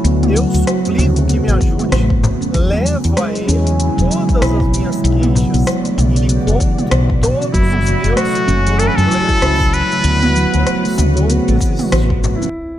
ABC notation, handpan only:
X:1
M:4/4
L:1/16
Q:"Swing 16ths" 1/4=96
K:Dlyd
V:1 name="Handpan"
B, B, F,3 A, C, z B,2 E, z4 C | F, z3 G,2 C E,2 F, F, E z3 G, | B, B, F,3 A, C, z B,2 E, z4 C | F, z3 A,2 C E,2 F, F, E z3 A, |
B, B, F,3 A, C, z B,2 E, z4 C |]